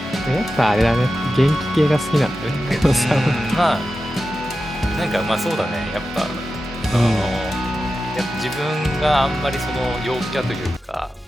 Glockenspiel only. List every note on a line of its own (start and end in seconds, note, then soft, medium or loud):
0.00 0.15 E6 medium
0.15 0.48 F#6 medium
0.48 0.82 G#6 medium
0.82 1.15 F#6 loud
1.16 1.49 E6 medium
1.50 2.16 F#6 medium
2.17 2.83 E6 medium
2.83 3.17 G#6 loud
3.18 3.51 F#6 medium
3.51 4.17 E6 medium
4.17 4.51 F#6 medium
4.51 4.84 G#6 medium
4.84 5.17 F#6 loud
5.17 5.51 E6 medium
5.51 6.18 F#6 medium
6.18 6.85 E6 medium
6.84 7.18 G#6 loud
7.19 7.53 F#6 medium
7.53 8.20 D#6 medium
8.19 8.53 F#6 loud
8.52 8.86 G#6 medium
8.85 9.19 F#6 loud
9.19 9.53 E6 medium
9.53 10.21 F#6 medium
10.21 10.77 D#6 medium